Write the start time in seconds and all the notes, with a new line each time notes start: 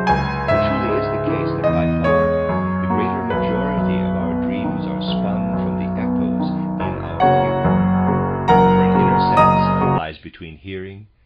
Already playing: C2 C3 F#3 G#3 C5 D#5
0.07 C#2 G#5
0.48 G#2 E5
0.89 G#3
1.27 E3
1.64 E2 D#5
2.04 G#3 G#4 C#5
2.49 F#2
2.90 A#3 F#4
3.30 B1 B4
3.77 F#2
4.20 B3
4.64 D#3
5.08 B1
5.54 F#2
5.97 B3
6.39 D#3
6.80 F#1 F#2
7.20 C#3 A#3 F#4 C#5 F#5
7.64 F#1 F#2
8.07 C#3 A#3 F#4
8.48 F#1 F#2 A#4 F#5 A#5
8.94 C#3 A#3 F#4
9.37 F#1 F#2 D#5 A#5 D#6
9.81 C#3 A#3 F#4